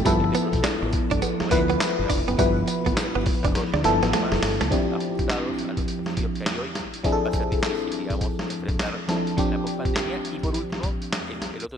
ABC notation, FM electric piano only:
X:1
M:4/4
L:1/8
Q:"Swing 16ths" 1/4=103
K:Ddor
V:1 name="FM electric piano"
[F,B,EA]3 z2 [F,B,EB]2 z | [F,B,EB]3 z2 [F,B,EA]2 z | [F,CDEG]8 | [F,CDE^GA]6- [F,CDEGA] [F,CDEA] |
[F,CDG]8 |]